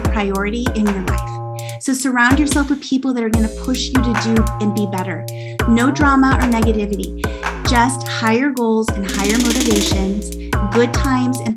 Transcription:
<<
  \new Staff \with { instrumentName = "808-style bass" } { \clef bass \time 4/4 \key aes \mixolydian \tempo 4 = 146 bes,,4. bes,,8. aes,,16 bes,4.~ | bes,16 r4 r16 bes,,8 r2 | bes,,4. bes,4 bes,4.~ | bes,4. bes,8. des16 bes,,8. f,16 bes,,8 |
bes,,4. bes,,8. aes,,16 bes,4.~ | bes,16 r4 r16 bes,,2 bes,,8 | bes,,4. bes,4 bes,4. | }
  \new DrumStaff \with { instrumentName = "Drums" } \drummode { \time 4/4 <hh bd>8. hh16 r8 <hh bd ss>8 <hc hh>8 <hh bd>16 hh16 r8. hh16 | hh8. hh16 r8 <hc hh bd>8 <bd sn>4 r4 | <cymc hh bd>8. hh16 hh8 <hh bd ss>8 hc8 <hh bd>16 hh16 r8 hh8 | hh8. hh16 r8 <hh bd ss>8 hh8 bd8 r16 bd16 <hc hh>16 hh16 |
<hh bd>8. hh16 hh8 <hh bd ss>8 hc8 <hh bd>16 hh16 r8 hh8 | hh8. hh16 r8 <hh bd ss>8 <hh sn>32 sn32 sn32 sn32 sn32 sn32 sn32 sn32 sn32 sn32 sn32 sn32 <hh sn>32 sn32 <hh sn>32 sn32 | <hh bd>8. hh16 hh8 <hh bd ss>8 hc8 <hh bd>16 hh16 r8 hh8 | }
>>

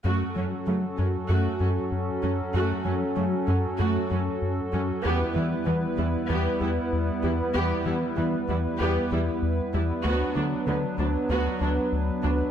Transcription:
<<
  \new Staff \with { instrumentName = "Analog synth pad" } { \time 4/4 \key fis \phrygian \tempo 4 = 96 <fis cis' fis' a'>1~ | <fis cis' fis' a'>1 | <g b e' b'>1~ | <g b e' b'>1 |
<fis b d' b'>1 | }
  \new Staff \with { instrumentName = "Viola section" } { \time 4/4 \key fis \phrygian <a fis'>8 <fis cis'>8 <cis a>8 <fis cis'>8 <a fis'>8 <fis cis'>8 r8 <fis cis'>8 | <a fis'>8 <fis cis'>8 <cis a>8 <fis cis'>8 <a fis'>8 <fis cis'>8 r8 <fis cis'>8 | <b g'>8 <g e'>8 <e b>8 <g e'>8 <b g'>8 <g e'>8 r8 <g e'>8 | <b g'>8 <g e'>8 <e b>8 <g e'>8 <b g'>8 <g e'>8 r8 <g e'>8 |
<b fis'>8 <fis d'>8 <d b>8 <fis d'>8 <b fis'>8 <fis d'>8 r8 <fis d'>8 | }
  \new Staff \with { instrumentName = "Analog synth bass" } { \clef bass \time 4/4 \key fis \phrygian fis,8 fis8 fis8 fis,8 fis,8 fis,8 fis,8 fis,8 | fis,8 fis8 fis8 fis,8 fis,8 fis,8 fis,8 fis,8 | e,8 e8 e8 e,8 e,8 e,8 e,8 e,8 | e,8 e8 e8 e,8 e,8 e,8 e,8 e,8 |
d,8 d8 d8 d,8 d,8 d,8 d,8 d,8 | }
  \new Staff \with { instrumentName = "Cello section" } { \clef bass \time 4/4 \key fis \phrygian fis,8 fis,8 fis,8 fis,8 fis,8 fis,8 r8 fis,8 | fis,8 fis,8 fis,8 fis,8 fis,8 fis,8 r8 fis,8 | e,8 e,8 e,8 e,8 e,8 e,8 r8 e,8 | e,8 e,8 e,8 e,8 e,8 e,8 r8 e,8 |
d,8 d,8 d,8 d,8 d,8 d,8 r8 d,8 | }
>>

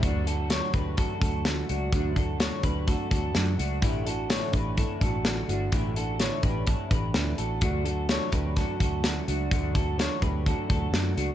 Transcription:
<<
  \new Staff \with { instrumentName = "Clean electric guitar" } { \time 4/4 \key d \major \tempo 4 = 127 <d' fis'>8 <fis' a'>8 <a' cis''>8 <g' b'>8 <fis' a'>8 <fis' a'>4 <d' fis'>8 | <d' fis'>8 <fis' a'>8 <a' cis''>8 <g' b'>8 <fis' a'>8 <fis' a'>4 <d' fis'>8 | <e' g'>8 <fis' a'>8 <a' cis''>8 <g' b'>8 <e' a'>8 <fis' a'>4 <d' fis'>8 | <e' g'>8 <fis' a'>8 <a' cis''>8 <g' b'>8 <e' a'>8 <g' b'>4 <fis' a'>8 |
<d' fis'>8 <fis' a'>8 <a' cis''>8 <g' b'>8 <fis' a'>8 <fis' a'>4 <d' fis'>8 | <d' fis'>8 <fis' a'>8 <a' cis''>8 <g' b'>8 <fis' a'>8 <fis' a'>4 <d' fis'>8 | }
  \new Staff \with { instrumentName = "Steel-string acoustic guitar" } { \time 4/4 \key d \major <d fis a d'>8 <fis a d'>8 <d fis a d'>8 <fis a d'>8 <d fis a d'>8 <fis a d'>8 <d fis a d'>8 <fis a d'>8 | <d fis a d'>8 <fis a d'>8 <d fis a d'>8 <fis a d'>8 <d fis a d'>8 <fis a d'>8 <d fis a d'>8 <fis a>8 | <a, d e a d'>8 <e a d'>8 <a, d e a d'>8 <e a d'>8 <d e a d'>8 <e a d'>8 <a, d e a d'>8 <e a d'>8 | <a, d e a d'>8 <e a d'>8 <a, d e a d'>8 <e a d'>8 <d e a d'>8 <e a d'>8 <a, d e a d'>8 <e a d'>8 |
<d fis a d'>8 <fis a d'>8 <d fis a d'>8 <fis a d'>8 <d fis a d'>8 <fis a d'>8 <d fis a d'>8 <fis a d'>8 | <d fis a d'>8 <fis a d'>8 <d fis a d'>8 <fis a d'>8 <d fis a d'>8 <fis a d'>8 <d fis a d'>8 <fis a d'>8 | }
  \new Staff \with { instrumentName = "Fingered electric bass" } { \clef bass \time 4/4 \key d \major d,4~ d,16 r16 d,8. r16 d,4 cis,8 | d,4~ d,16 r16 d,8. r16 d,8 fis,8 cis,8 | a,,4~ a,,16 r16 a,,8. r16 a,,4 g,,8 | a,,4~ a,,16 r16 a,,8. r16 a,,8 d,8 a,,8 |
d,4~ d,16 r16 d,8. r16 d,4 cis,8 | d,4~ d,16 r16 d,8. r16 d,8 fis,8 cis,8 | }
  \new DrumStaff \with { instrumentName = "Drums" } \drummode { \time 4/4 <hh bd>8 hh8 <hh sn>8 <hh bd>8 <hh bd>8 <hh bd>8 <hh sn>8 hh8 | <hh bd>8 <hh bd>8 <hh sn>8 <hh bd>8 <hh bd>8 <hh bd>8 <hh sn>8 hh8 | <hh bd>8 hh8 <hh sn>8 <hh bd>8 <hh bd>8 <hh bd>8 <hh sn>8 hh8 | <hh bd>8 hh8 <hh sn>8 <hh bd>8 <hh bd>8 <hh bd>8 <hh sn>8 hh8 |
<hh bd>8 hh8 <hh sn>8 <hh bd>8 <hh bd sn>8 <hh bd>8 <hh sn>8 hh8 | <hh bd>8 <hh bd>8 <hh sn>8 <hh bd>8 <hh bd>8 <hh bd>8 <hh sn>8 hh8 | }
>>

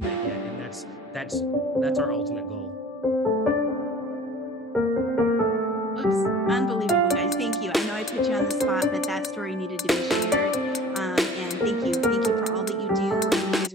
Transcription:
<<
  \new Staff \with { instrumentName = "Grand piano" } { \time 4/4 \key d \minor \tempo 4 = 140 <f' f''>8 <d' d''>2~ <d' d''>8 <c' c''>8 <d' d''>8 | <c' c''>8 <d' d''>2~ <d' d''>8 <c' c''>8 <a a'>8 | <d' d''>8 <c' c''>2~ <c' c''>8 <bes bes'>8 <c' c''>8 | <bes bes'>8 <a a'>4. <g g'>8 <a a'>8 <g g'>4 |
<f' f''>8 <d' d''>2~ <d' d''>8 <c' c''>8 <d' d''>8 | <c' c''>8 <d' d''>2~ <d' d''>8 <c' c''>8 <a a'>8 | <d' d''>8 <c' c''>2~ <c' c''>8 <bes bes'>8 <c' c''>8 | <bes bes'>8 <a a'>4. <g g'>8 <a a'>8 <g g'>4 | }
  \new DrumStaff \with { instrumentName = "Drums" } \drummode { \time 4/4 r4 r4 r4 r4 | r4 r4 r4 r4 | r4 r4 r4 r4 | r4 r4 r4 r4 |
hh8 hh8 hh8 hh8 sn8. hh16 r8. hh16 | hh8 hh8 hh8 hh8 r8. hh16 <hh sn>8 sn16 hh16 | hh8 hh8 hh8 hh8 sn8. hh16 r8. hh16 | hh8 hh8 hh8 hh8 r8. hh16 <hh sn>8 sn16 hh16 | }
>>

